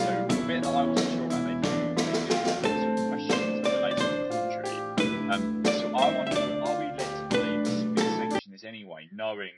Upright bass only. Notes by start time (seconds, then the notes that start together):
Already playing: B1
0.31 E1
0.64 E2
0.98 E2
1.32 E1
1.64 E2
2.64 D2
2.97 A1
3.31 A1
3.65 D2
3.98 A1
4.98 G1
5.31 D2
5.64 D2
5.98 G1
6.31 D2
7.31 E1
7.65 B1
7.99 B1
8.33 E1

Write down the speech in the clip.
So the bit that I wasn't sure about, they do they do sort of question this a little bit later on in commentary. Um, so I wondered, are we led to believe that Smith sanctioned this anyway, knowing